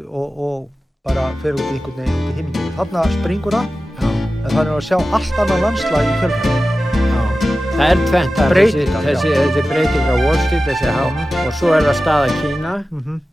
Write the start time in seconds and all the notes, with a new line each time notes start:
1.08 D2 D3 F3 C4 D4 A4
1.57 D3 F3 C4 D4 A4
2.06 E2 E3 B3 D4 G#4
2.54 E3 B3 D4 G#4
3.03 D#2 D#3 G3 A#3 D4 G4
3.51 D#3 G3 A#3 D4 G4
4.01 A1 C#3 E3 A3 C#4 G4
4.49 C#3 E3 A3 C#4 G4
4.99 D2 D3 F3 C4 D4 A4
5.31 C5
5.48 D3 F3 C4 D4 A4
5.78 C4 D4 A4 E5
5.95 A1 D3 F3 C4 D4 A4
6.28 D5
6.43 A#1 D3 F3 C4 D4 A4
6.77 C5
6.93 C2 C3 G3 A#3 E4 G4
7.41 C2 C3 G3 A#3 E4 G4
7.71 A#3 E4 G4
7.89 D2 C3 G3 A#3 E4 G4
8.37 E2 C3 G3 A#3 E4 G4
8.86 F2 F3 C4 D4 A4
9.20 D5
9.35 F3 C4 D4 A4
9.64 C4 D4 A4
9.70 F5
9.83 C2 F3 C4 D4 A4
10.17 G5
10.33 F3 C4 D4 A4
10.68 A5
10.82 D2 D3 F3 C4 D4 A4
11.16 G5
11.31 D3 F3 C4 D4 A4 F5
11.61 C4 D4 A4 D5
11.80 G1 D3 F3 B3 D4 G4
12.28 D3 F3 B3 D4 G4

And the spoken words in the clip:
og, og bara fer út í einhvern veginn út í himmingjumni. Þarna springur það, já, en þannig að sjá allt annað landslag í kjölfarið. já. Það er tvent, Breytingar, þessi, þessi, þessi breyting á Wall Street, Mhm. og svo er það staða Kína, Mm -hmm.